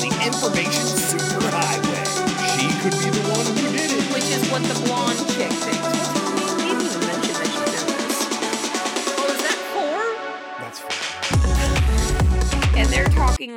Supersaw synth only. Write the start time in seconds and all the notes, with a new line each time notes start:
0.00 F#4
0.11 A3 A4
0.22 F#4
0.33 F#4
0.43 D4 D5
0.54 F#4
0.65 D4 D5
0.76 F#4
0.87 F#4
0.97 F#4 F#5
1.08 G4
1.19 F#4 F#5
1.30 G4
1.41 G4
1.51 D4 D5
1.62 G4
1.73 G4
1.84 D4 D5
1.95 G4
2.05 G4
2.16 F#4 F#5
2.27 G4
2.38 F#4 F#5
2.49 G4
2.59 G4
2.70 G4 G5
2.81 G4
2.92 G4 G5
3.02 G4
3.13 G4
3.24 E4 E5
3.35 G4
3.45 G4
3.56 D4 D5
3.67 G4
3.78 G4
3.89 C#4 C#5
4.00 G4
4.10 D4 D5
4.21 G4
4.32 G4
4.43 E4 E5
4.54 E4
4.64 E4 E5
4.75 E4
4.86 E4
4.97 C#4 C#5
5.07 E4
5.18 E4
5.29 B3 B4
5.40 E4
5.51 E4
5.61 E4 E5
5.72 E4
5.83 E4 E5
5.94 E4
6.05 E4
6.15 D4 D5
6.26 E4
6.37 D4 D5
6.48 E4
6.59 E4
6.69 B3 B4
6.80 E4
6.91 E4
7.02 A3 A4
7.12 E4
7.23 E4
7.34 D4 D5
7.45 E4
7.56 D4 D5
7.67 E4
7.77 E4
7.88 C#4 C#5
7.99 D4
8.10 C#4 C#5
8.21 D4
8.31 D4
8.42 A3 A4
8.53 D4
8.64 D4
8.74 F#3 F#4
8.85 D4
8.96 D4
9.07 C#4 C#5
9.18 D4
9.29 C#4 C#5
9.39 D4
9.50 D4
11.34 C#4 C#5
11.44 F#4
11.55 C#4 C#5
11.66 F#4
11.77 F#4
11.88 A3 A4
11.98 F#4
12.09 F#4
12.20 F#3 F#4
12.31 F#4
12.41 F#4
12.52 C#4 C#5
12.63 F#4
12.74 C#4 C#5
12.85 F#4
12.95 F#4
13.06 D4 D5
13.17 F#4
13.28 D4 D5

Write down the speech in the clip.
the information superhighway. She could be the one who did it. Which is what the blonde chick thinks. What's her name? We haven't even mentioned that she's in this. Oh, is that four? That's four, yeah. and they're talking